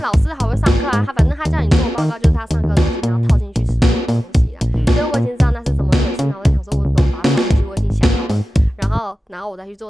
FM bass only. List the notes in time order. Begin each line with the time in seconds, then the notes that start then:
0.14 G#1
0.40 G#1
0.53 G#1
0.66 G#1
0.93 G#2
1.19 D#2
1.45 D#2
1.58 D#2
1.71 D#2
1.98 D#3
2.24 D#2
2.51 D#2
2.64 D#2
2.77 D#2
3.03 A#2
3.56 A#1
3.69 A#1
3.82 A#1
4.08 A#2
4.35 A#1
4.61 A#1
4.74 A#1
4.87 A#1
5.14 A#2
5.40 C#2
5.66 C#2
5.80 C#2
5.92 C#2
6.19 C#3
6.45 C#2
6.72 C#2
6.85 C#2
6.98 C#2
7.24 C#3
7.51 G#1
7.77 G#1
7.90 G#1
8.03 G#1
8.30 G#2
8.56 G#1
8.82 G#1
8.95 G#1